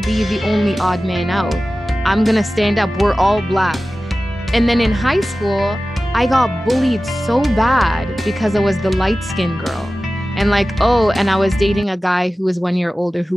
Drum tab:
CC |x-------|--------|--------|--------|
RD |--x-x-x-|x-x-x-x-|x-x-x-x-|x-x-x-x-|
TB |--x---x-|--x---x-|--x---x-|--x---x-|
SD |--o---o-|--o---o-|--o---o-|--o---o-|
BD |o---oo--|o--ooo--|o---oo--|o---oo-o|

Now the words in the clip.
be the only odd man out. I'm going to stand up. We're all black. And then in high school, I got bullied so bad because I was the light skinned girl. And like, oh, and I was dating a guy who was one year older who